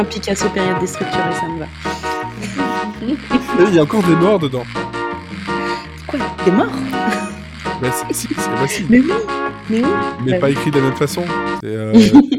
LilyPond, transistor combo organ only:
\new Staff \with { instrumentName = "Transistor combo organ" } { \time 4/4 \key ees \minor \tempo 4 = 166 r4 <ees' ges' bes'>8 <ees' ges' bes'>8 \tuplet 3/2 { r8. ees''16 ges''8 } <ees' ges' bes' ges''>8 bes''8 | r4 <ees' ges' bes'>8 <ees' ges' bes'>8 r4 <ees' ges' bes'>8 r8 | r4 <des' f' aes'>8 <des' f' aes'>8 r4 <des' f' aes'>8 r8 | r4 <d' f' bes'>8 <d' f' bes'>8 r4 <d' f' bes'>8 r8 |
r4 <ees' ges' bes'>8 <ees' ges' bes'>8 r4 <ees' ges' bes' ges''>8 ees''8 | r4 <ees' ges' bes'>8 <ees' ges' bes'>8 r4 <ees' ges' bes'>8 r8 | r4 <des' f' aes'>8 <des' f' aes'>8 r4 <des' f' aes'>8 r8 | r4 <d' f' bes'>8 <d' f' bes'>8 r4 <d' f' bes'>8 r8 | }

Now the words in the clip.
un Picasso période déstructurée, ça me va. Il y a encore des morts dedans. Quoi Des morts? Bah si, si, si, bah, si. Mais oui, mais oui. mais Bah pas oui. écrit de la même façon. Euh,